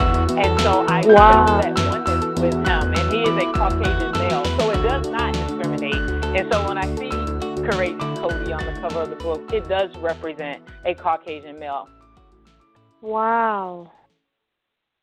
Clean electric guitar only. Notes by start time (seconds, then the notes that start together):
0.00 F#4
0.44 A4
1.48 A4
2.66 F#4
3.26 E4
3.85 F#4
4.15 A4
4.45 B4
4.74 F#4
5.19 A4
6.23 A4
7.42 F#4
8.01 E4
8.60 F#4
8.90 A4
9.20 B4
9.50 F#4
9.94 A4
10.98 A4
12.17 F#4
12.76 E4
13.36 F#4
13.65 A4
13.95 C#5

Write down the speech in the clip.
And so I Wow. felt that oneness with him. And he is a Caucasian male, so it does not discriminate. And so when I see Courageous Cody on the cover of the book, it does represent a Caucasian male. Wow.